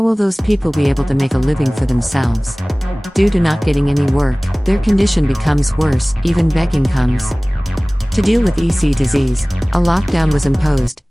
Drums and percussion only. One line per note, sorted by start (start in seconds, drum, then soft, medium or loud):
0.39 kick loud
0.39 closed hi-hat medium
0.50 closed hi-hat medium
0.73 closed hi-hat medium
0.85 kick loud
0.85 closed hi-hat medium
0.97 closed hi-hat medium
1.20 closed hi-hat medium
1.31 kick loud
1.31 closed hi-hat medium
1.43 closed hi-hat medium
1.66 closed hi-hat medium
1.77 kick loud
1.77 closed hi-hat medium
1.89 closed hi-hat medium
2.12 closed hi-hat medium
2.23 kick loud
2.23 closed hi-hat medium
2.35 closed hi-hat medium
2.58 closed hi-hat medium
2.70 kick loud
2.70 closed hi-hat medium
2.81 closed hi-hat medium
3.04 closed hi-hat medium
3.16 kick loud
3.16 closed hi-hat medium
3.27 closed hi-hat medium
3.50 closed hi-hat medium
3.62 kick loud
3.62 closed hi-hat medium
3.73 closed hi-hat medium
3.97 closed hi-hat medium
4.08 kick loud
4.08 closed hi-hat medium
4.20 closed hi-hat medium
4.43 closed hi-hat medium
4.54 kick loud
4.54 closed hi-hat medium
4.66 closed hi-hat medium
4.89 closed hi-hat medium
5.00 kick loud
5.00 closed hi-hat medium
5.12 closed hi-hat medium
5.35 closed hi-hat medium
5.47 kick loud
5.47 closed hi-hat medium
5.58 closed hi-hat medium
5.81 closed hi-hat medium
5.93 kick loud
5.93 closed hi-hat medium
6.04 closed hi-hat medium
6.27 closed hi-hat medium
6.39 kick loud
6.39 closed hi-hat medium
6.50 closed hi-hat medium
6.73 closed hi-hat medium
6.85 kick loud
6.85 closed hi-hat medium
6.97 closed hi-hat medium
7.20 closed hi-hat medium
7.31 kick loud
7.31 closed hi-hat medium
7.43 closed hi-hat medium
7.66 closed hi-hat medium
7.77 kick loud
7.77 closed hi-hat medium
7.89 closed hi-hat medium
8.00 open hi-hat loud
8.12 closed hi-hat medium
8.24 kick loud
8.24 snare loud
8.24 closed hi-hat medium
8.35 closed hi-hat medium
8.47 open hi-hat loud
8.58 closed hi-hat medium
8.70 kick loud
8.70 closed hi-hat medium
8.81 closed hi-hat medium
8.93 open hi-hat loud
9.04 closed hi-hat medium
9.16 kick loud
9.16 snare loud
9.16 closed hi-hat medium
9.27 closed hi-hat medium
9.39 open hi-hat loud
9.50 closed hi-hat medium
9.62 kick loud
9.62 closed hi-hat medium
9.74 closed hi-hat medium
9.85 open hi-hat loud
9.97 closed hi-hat medium
10.08 kick loud
10.08 snare loud
10.08 closed hi-hat medium
10.20 closed hi-hat medium
10.31 open hi-hat loud
10.43 closed hi-hat medium
10.54 kick loud
10.54 closed hi-hat medium
10.66 closed hi-hat medium
10.77 open hi-hat loud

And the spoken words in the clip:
will those people be able to make a living for themselves? Due to not getting any work, their condition becomes worse, even begging comes. To deal with EC disease, a lockdown was imposed,